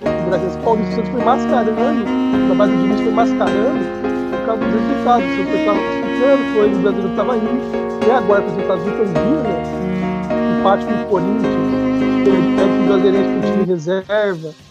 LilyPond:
<<
  \new Staff \with { instrumentName = "Grand piano" } { \time 4/4 \key ees \dorian \tempo 4 = 105 << { r1 | r1 | r1 | r1 |
r1 | r4. bes''8 aes''8 ges''8 ees''4 | } \\ { <bes ees' ges' ees''>8 <bes ees' ges' ees''>8 <bes ees' ges' ees''>8 <bes ees' ges' ees''>8 <bes ees' ges' ees''>8 <bes ees' ges' ees''>8 <bes ees' ges' f''>8 <bes ees' ges' bes'>8 | <aes c' f' c''>8 <aes c' f' c''>8 <aes c' f' ees''>8 <aes c' f' c''>8 <aes c' f' c''>8 <aes c' f' c''>8 <aes c' f' aes'>8 <aes c' f' c''>8 | <bes des' f' des''>8 <bes des' f' des''>8 <bes des' f' des''>8 <bes des' f' des''>8 <bes des' f' bes'>8 <bes des' f' des''>8 <bes des' f' des''>8 <bes ges' aes' des''>8~ | <bes ges' aes' des''>8 <bes ges' aes' des''>8 <bes ges' aes' des''>8 <bes ges' aes' des''>8 <bes ges' aes' des''>8 <bes ges' aes' ees''>8 <bes ges' aes' des''>8 <bes ges' aes' bes'>8 |
<bes ees' ges' ees''>8 <bes ees' ges' f''>8 <bes ees' ges' ees''>8 <bes ees' ges' f''>8 <bes ees' ges' ees''>8 <bes ees' ges' ees''>8 <bes ees' ges' ees''>8 <bes ees' ges' bes'>8 | <aes ees' ges' c''>8 <aes ees' ges' c''>8 <aes ees' ges' c''>8 <aes ees' ges' c''>8 <aes ees' ges' c''>8 <aes ees' ges' c''>8 <aes ees' ges' c''>8 <aes ees' ges' c''>8 | } >> }
  \new Staff \with { instrumentName = "Grand piano" } { \clef bass \time 4/4 \key ees \dorian <ees, ees>1 | <f,, f,>1 | <bes,, bes,>2.~ <bes,, bes,>8 <bes,, bes,>8~ | <bes,, bes,>2.~ <bes,, bes,>8 r8 |
<ees, ees>1 | <aes,, aes,>1 | }
  \new Staff \with { instrumentName = "Cello" } { \time 4/4 \key ees \dorian r4 ges4 bes4 bes8 c'8~ | c'2.~ c'8 r8 | bes4 des'8 ees'8 des'8 des'4 c'8 | bes4. r2 r8 |
r4 ges4 bes4 bes8 c'8~ | c'2.~ c'8 aes8 | }
>>